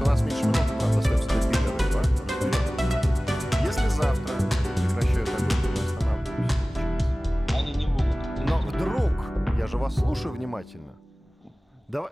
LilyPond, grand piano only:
\new Staff \with { instrumentName = "Grand piano" } { \time 4/4 \key g \major \tempo 4 = 121 <g a c' e'>16 r16 <g a c' e'>8 r16 <g a c' e'>8 r16 <g a c' e'>16 r16 <g a c' e'>8 r16 <g a c' g'>16 <g b d' fis'>8~ | <g b d' fis'>16 r16 <g b d' fis'>8 r16 <g b d' fis'>8 r16 <g b d' fis'>16 r16 <g b d' fis'>8 r16 <g b d' a'>8 r16 | <g b d' fis'>16 r16 <g b d' e'>8 r16 <g b d' fis'>8 r16 <g b d' fis'>16 r16 <g b d' fis'>8 r16 <g b d' fis'>8 r16 | <g d' e'>16 r16 <g d' e'>8. r16 <g d' e'>4. r4 |
<g d' e'>4 r8 <g d' e'>16 <g d' fis'>4. r8. | <g b fis'>8 r2. r8 | }